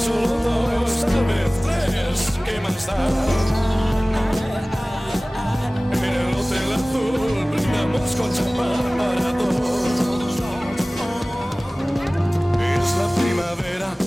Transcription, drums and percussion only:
0.02 brush sweep soft
0.02 snare soft
0.02 hi-hat pedal soft
1.10 brush sweep soft
1.10 snare soft
2.19 brush sweep soft
2.19 snare soft
2.19 hi-hat pedal soft
3.28 brush sweep soft
3.28 snare soft
4.36 brush sweep soft
4.36 snare soft
4.36 hi-hat pedal soft
5.09 snare soft
5.45 brush sweep soft
6.55 brush sweep soft
6.55 snare soft
6.55 hi-hat pedal medium
7.28 snare soft
7.64 brush sweep soft
8.74 brush sweep soft
8.74 snare soft
8.74 hi-hat pedal soft
9.84 brush sweep soft
9.84 snare soft
10.96 brush sweep soft
10.96 snare soft
10.96 hi-hat pedal soft
12.08 brush sweep soft
13.19 brush sweep soft
13.19 snare soft
13.19 hi-hat pedal soft

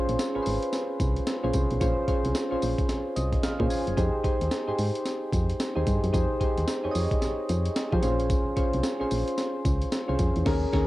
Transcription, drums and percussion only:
0.09 closed hi-hat medium
0.19 snare loud
0.19 closed hi-hat medium
0.19 tambourine loud
0.46 open hi-hat medium
0.46 tambourine medium
0.62 closed hi-hat medium
0.73 snare medium
0.73 closed hi-hat medium
0.73 tambourine medium
1.00 kick loud
1.00 closed hi-hat medium
1.00 tambourine medium
1.16 closed hi-hat soft
1.27 snare loud
1.27 closed hi-hat medium
1.27 tambourine loud
1.53 kick loud
1.53 closed hi-hat medium
1.53 tambourine medium
1.71 closed hi-hat soft
1.81 kick loud
1.81 closed hi-hat medium
1.81 tambourine medium
2.08 kick medium
2.08 closed hi-hat medium
2.25 closed hi-hat medium
2.35 snare loud
2.35 closed hi-hat medium
2.35 tambourine loud
2.62 open hi-hat medium
2.62 tambourine medium
2.78 kick loud
2.78 closed hi-hat medium
2.89 snare medium
2.89 closed hi-hat medium
2.89 tambourine medium
3.17 closed hi-hat medium
3.17 tambourine medium
3.33 kick medium
3.33 closed hi-hat medium
3.43 snare loud
3.43 closed hi-hat medium
3.43 tambourine loud
3.60 kick loud
3.70 open hi-hat medium
3.70 tambourine medium
3.87 closed hi-hat soft
3.97 kick loud
3.97 closed hi-hat medium
3.97 tambourine medium
4.24 kick medium
4.24 closed hi-hat medium
4.41 closed hi-hat medium
4.51 snare loud
4.51 closed hi-hat medium
4.51 tambourine loud
4.79 open hi-hat medium
4.79 tambourine medium
4.95 closed hi-hat medium
5.06 snare medium
5.06 closed hi-hat medium
5.06 tambourine medium
5.33 kick loud
5.33 closed hi-hat medium
5.33 tambourine medium
5.50 closed hi-hat soft
5.60 snare loud
5.60 closed hi-hat medium
5.60 tambourine loud
5.87 kick loud
5.87 closed hi-hat medium
5.87 tambourine medium
6.04 closed hi-hat soft
6.14 kick loud
6.14 closed hi-hat medium
6.14 tambourine medium
6.41 kick medium
6.41 closed hi-hat medium
6.58 closed hi-hat medium
6.68 snare loud
6.68 closed hi-hat medium
6.68 tambourine loud
6.95 open hi-hat medium
6.95 tambourine medium
7.11 kick loud
7.11 closed hi-hat medium
7.22 snare medium
7.22 closed hi-hat medium
7.22 tambourine medium
7.49 closed hi-hat medium
7.49 tambourine medium
7.65 closed hi-hat medium
7.76 snare loud
7.76 closed hi-hat medium
7.76 tambourine loud
7.92 kick loud
8.03 closed hi-hat medium
8.03 tambourine medium
8.20 closed hi-hat soft
8.30 kick loud
8.30 closed hi-hat medium
8.30 tambourine medium
8.57 kick medium
8.57 closed hi-hat medium
8.73 closed hi-hat medium
8.83 snare loud
8.83 closed hi-hat medium
8.83 tambourine loud
9.11 open hi-hat medium
9.11 tambourine medium
9.28 closed hi-hat medium
9.38 snare medium
9.38 closed hi-hat medium
9.38 tambourine medium
9.65 kick loud
9.65 closed hi-hat medium
9.65 tambourine medium
9.82 closed hi-hat medium
9.92 snare loud
9.92 closed hi-hat medium
9.92 tambourine loud
10.19 kick loud
10.19 closed hi-hat medium
10.19 tambourine medium
10.36 closed hi-hat soft
10.46 kick loud
10.46 snare loud
10.46 crash medium
10.73 kick loud
10.73 snare loud

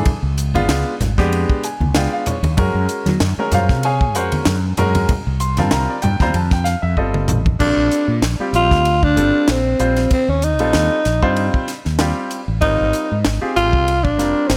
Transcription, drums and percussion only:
0.05 kick loud
0.05 ride medium
0.05 low conga medium
0.38 hi-hat pedal medium
0.38 ride medium
0.55 ride medium
0.55 high conga medium
0.69 snare loud
0.69 ride medium
1.01 snare soft
1.01 hi-hat pedal medium
1.01 ride medium
1.01 low conga medium
1.18 kick medium
1.18 snare soft
1.32 ride medium
1.50 kick medium
1.63 hi-hat pedal medium
1.63 ride medium
1.81 high conga medium
1.95 snare loud
1.95 ride medium
2.26 hi-hat pedal medium
2.26 ride medium
2.26 low conga medium
2.44 ride medium
2.44 high conga medium
2.57 kick loud
2.57 ride medium
2.57 low conga medium
2.89 hi-hat pedal medium
2.89 ride medium
3.06 snare soft
3.06 ride medium
3.06 high conga medium
3.20 snare loud
3.20 ride medium
3.52 snare soft
3.52 hi-hat pedal medium
3.52 ride medium
3.52 low conga medium
3.69 kick medium
3.69 snare soft
3.83 ride medium
4.01 kick medium
4.15 hi-hat pedal medium
4.15 ride medium
4.32 ride medium
4.32 high conga medium
4.45 snare loud
4.45 ride medium
4.77 hi-hat pedal medium
4.77 ride medium
4.77 low conga medium
4.95 ride medium
4.95 high conga medium
5.09 kick loud
5.09 ride medium
5.09 low conga medium
5.40 hi-hat pedal medium
5.40 ride medium
5.57 snare soft
5.57 ride medium
5.57 high conga medium
5.71 snare loud
5.71 ride medium
6.02 hi-hat pedal medium
6.02 ride medium
6.02 low conga medium
6.20 kick medium
6.20 snare soft
6.20 high conga medium
6.34 ride medium
6.51 kick loud
6.51 snare soft
6.65 snare soft
6.65 hi-hat pedal medium
6.65 ride medium
6.97 kick medium
7.14 mid tom medium
7.28 hi-hat pedal medium
7.28 mid tom loud
7.28 low conga medium
7.46 kick loud
7.46 high conga medium
7.60 kick medium
7.60 crash medium
7.91 hi-hat pedal medium
7.91 ride medium
8.22 snare loud
8.22 ride medium
8.54 hi-hat pedal medium
8.54 ride medium
8.71 kick medium
8.71 snare soft
8.85 ride medium
9.03 kick medium
9.17 hi-hat pedal medium
9.17 ride medium
9.48 snare loud
9.48 ride medium
9.79 hi-hat pedal medium
9.79 ride medium
9.96 snare soft
9.96 ride medium
10.11 kick loud
10.11 ride medium
10.42 hi-hat pedal medium
10.42 ride medium
10.59 ride medium
10.73 snare loud
10.73 ride medium
11.05 snare soft
11.05 hi-hat pedal medium
11.05 ride medium
11.23 kick medium
11.36 ride medium
11.54 kick medium
11.68 snare soft
11.68 hi-hat pedal medium
11.68 ride medium
11.85 snare soft
11.99 snare loud
11.99 ride medium
12.31 hi-hat pedal medium
12.31 ride medium
12.62 kick loud
12.62 ride medium
12.93 hi-hat pedal medium
12.93 ride medium
13.25 snare loud
13.25 ride medium
13.57 hi-hat pedal medium
13.57 ride medium
13.73 kick medium
13.88 ride medium
14.05 kick medium
14.19 snare soft
14.19 hi-hat pedal medium
14.19 ride medium
14.50 snare loud
14.50 ride medium

